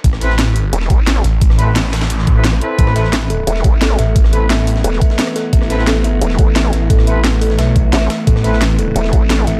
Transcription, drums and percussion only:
0.04 kick, closed hi-hat
0.13 cross-stick, snare
0.21 snare, closed hi-hat
0.30 snare
0.39 snare, closed hi-hat, open hi-hat
0.56 closed hi-hat
0.73 closed hi-hat
0.81 snare
0.90 kick, closed hi-hat
1.07 snare, closed hi-hat
1.24 snare, closed hi-hat
1.41 kick, closed hi-hat
1.50 cross-stick, snare
1.59 closed hi-hat
1.76 snare, closed hi-hat
1.93 snare, open hi-hat
2.01 snare, open hi-hat
2.10 closed hi-hat
2.19 snare
2.27 kick, closed hi-hat
2.44 snare, closed hi-hat
2.53 cross-stick, closed hi-hat
2.61 closed hi-hat
2.79 kick, closed hi-hat
2.87 cross-stick, snare
2.96 snare, closed hi-hat
3.04 snare
3.13 snare, closed hi-hat, open hi-hat
3.30 closed hi-hat
3.47 closed hi-hat
3.56 snare
3.64 kick, closed hi-hat
3.81 snare, closed hi-hat
3.99 snare, closed hi-hat
4.16 kick, closed hi-hat
4.24 cross-stick, snare
4.33 closed hi-hat
4.50 snare, closed hi-hat
4.67 closed hi-hat, open hi-hat
4.76 snare
4.84 closed hi-hat
4.93 snare
5.01 kick, closed hi-hat
5.10 snare
5.19 snare, closed hi-hat
5.27 cross-stick, closed hi-hat
5.36 snare, closed hi-hat
5.53 kick, closed hi-hat
5.62 cross-stick, snare
5.70 snare, closed hi-hat
5.79 snare
5.87 snare, closed hi-hat, open hi-hat
6.04 closed hi-hat
6.21 closed hi-hat
6.30 snare
6.39 kick, closed hi-hat
6.56 snare, closed hi-hat
6.73 snare, closed hi-hat
6.90 kick, closed hi-hat
6.99 cross-stick, snare
7.07 closed hi-hat
7.24 snare, closed hi-hat
7.41 closed hi-hat, open hi-hat
7.50 snare
7.59 snare, closed hi-hat, open hi-hat
7.76 kick, closed hi-hat
7.93 snare, closed hi-hat
8.01 cross-stick, snare
8.10 snare, closed hi-hat, open hi-hat
8.27 kick, closed hi-hat
8.36 cross-stick, snare
8.44 snare, closed hi-hat
8.53 snare
8.61 snare, closed hi-hat, open hi-hat
8.79 closed hi-hat
8.96 closed hi-hat
9.04 snare
9.13 kick, closed hi-hat
9.30 snare, closed hi-hat
9.47 snare, closed hi-hat

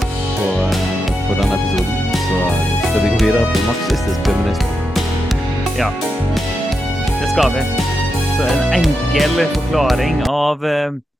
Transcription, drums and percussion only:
0.02 kick, crash
0.37 closed hi-hat
0.72 snare, closed hi-hat
1.08 kick, closed hi-hat
1.43 kick, closed hi-hat
1.78 kick, closed hi-hat
2.13 snare, closed hi-hat
2.49 open hi-hat
2.84 closed hi-hat
3.19 kick, closed hi-hat
3.55 snare, closed hi-hat
3.72 snare
3.90 kick, closed hi-hat
4.08 closed hi-hat
4.25 kick, closed hi-hat
4.60 kick, closed hi-hat
4.96 snare, closed hi-hat
5.31 kick, crash
5.66 closed hi-hat
6.01 closed hi-hat
6.37 snare, closed hi-hat
6.72 kick, closed hi-hat
7.08 kick, closed hi-hat
7.43 kick, closed hi-hat
7.60 closed hi-hat
7.78 snare, closed hi-hat
8.14 open hi-hat
8.49 closed hi-hat
8.84 kick, closed hi-hat
9.20 snare, closed hi-hat
9.55 kick, closed hi-hat
9.90 kick, closed hi-hat

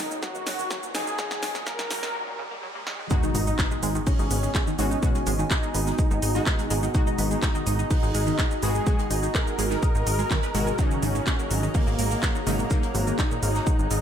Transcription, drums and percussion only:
0.11 shaker
0.23 kick, snare, shaker
0.35 shaker
0.47 snare, open hi-hat, shaker
0.59 shaker
0.71 kick, snare, shaker
0.83 shaker
0.95 snare, open hi-hat, shaker
1.07 shaker
1.19 kick, snare, shaker
1.31 snare, shaker
1.43 snare, open hi-hat, shaker
1.55 snare, shaker
1.67 kick, snare, shaker
1.79 snare, shaker
1.91 snare, open hi-hat, shaker
2.03 snare, shaker
2.87 snare
3.10 kick, shaker
3.23 shaker
3.35 open hi-hat, shaker
3.47 shaker
3.59 kick, snare, clap, shaker
3.71 shaker
3.83 open hi-hat, shaker
3.95 shaker
4.06 kick, open hi-hat, shaker
4.19 shaker
4.30 open hi-hat, shaker
4.43 shaker
4.55 kick, snare, clap, shaker
4.67 shaker
4.79 open hi-hat, shaker
4.91 shaker
5.03 kick, shaker
5.15 closed hi-hat, shaker
5.26 open hi-hat, shaker
5.39 shaker
5.50 kick, snare, clap, shaker
5.63 shaker
5.75 open hi-hat, shaker
5.86 snare, shaker
5.98 kick, shaker
6.11 shaker
6.22 open hi-hat, shaker
6.35 shaker
6.46 kick, snare, clap, shaker
6.59 closed hi-hat, shaker
6.70 open hi-hat, shaker
6.83 shaker
6.94 kick, shaker
7.07 shaker
7.18 open hi-hat, shaker
7.31 shaker
7.42 kick, snare, clap, shaker
7.55 shaker
7.66 open hi-hat, shaker
7.79 shaker
7.91 kick, open hi-hat, shaker
8.03 shaker
8.15 open hi-hat, shaker
8.27 shaker
8.39 kick, snare, clap, shaker
8.51 shaker
8.63 open hi-hat, shaker
8.75 shaker
8.87 kick, shaker
8.99 closed hi-hat, shaker
9.11 open hi-hat, shaker
9.23 shaker
9.35 kick, snare, clap, shaker
9.47 shaker
9.59 open hi-hat, shaker
9.71 snare, shaker
9.83 kick, shaker
9.95 shaker
10.07 open hi-hat, shaker
10.19 shaker
10.31 kick, snare, clap, shaker
10.43 closed hi-hat, shaker
10.54 open hi-hat, shaker
10.67 shaker
10.78 kick, shaker
10.91 shaker
11.03 open hi-hat, shaker
11.15 shaker
11.26 kick, snare, clap, shaker
11.39 shaker
11.51 open hi-hat, shaker
11.63 shaker
11.74 kick, open hi-hat, shaker
11.87 shaker
11.99 open hi-hat, shaker
12.11 shaker
12.23 kick, snare, clap, shaker
12.35 shaker
12.47 open hi-hat, shaker
12.59 shaker
12.70 kick, shaker
12.83 closed hi-hat, shaker
12.95 open hi-hat, shaker
13.07 shaker
13.19 kick, snare, clap, shaker
13.31 shaker
13.43 open hi-hat, shaker
13.55 snare, shaker
13.67 kick, shaker
13.79 shaker
13.90 open hi-hat, shaker

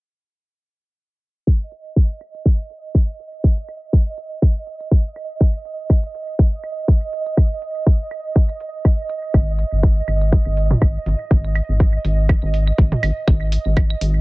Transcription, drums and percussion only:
1.47 kick, claves
1.72 open hi-hat, claves
1.96 kick
2.21 open hi-hat, claves
2.35 claves
2.46 kick
2.70 open hi-hat
2.95 kick, claves
3.19 open hi-hat
3.44 kick
3.58 claves
3.69 open hi-hat, claves
3.93 kick
4.18 open hi-hat, claves
4.42 kick, claves
4.67 open hi-hat
4.81 claves
4.91 kick
5.16 open hi-hat, claves
5.41 kick, claves
5.65 open hi-hat
5.90 kick, claves
6.04 claves
6.14 open hi-hat
6.39 kick
6.64 open hi-hat, claves
6.88 kick
7.13 open hi-hat
7.26 claves
7.37 kick, claves
7.62 open hi-hat
7.87 kick, claves
8.11 open hi-hat, claves
8.36 kick
8.49 claves
8.60 open hi-hat
8.85 kick, claves
9.09 open hi-hat, claves
9.34 kick, claves
9.59 open hi-hat, claves
9.83 kick
10.08 open hi-hat, claves
10.21 claves
10.32 kick
10.57 open hi-hat
10.71 mid tom
10.82 kick, claves
11.06 open hi-hat
11.31 kick
11.45 claves
11.55 open hi-hat, claves
11.80 kick
12.05 open hi-hat, claves
12.29 kick, claves
12.54 open hi-hat
12.68 claves
12.78 kick
12.92 mid tom
13.03 open hi-hat, claves
13.28 kick, claves
13.52 open hi-hat
13.77 kick, claves
13.90 claves
14.01 open hi-hat

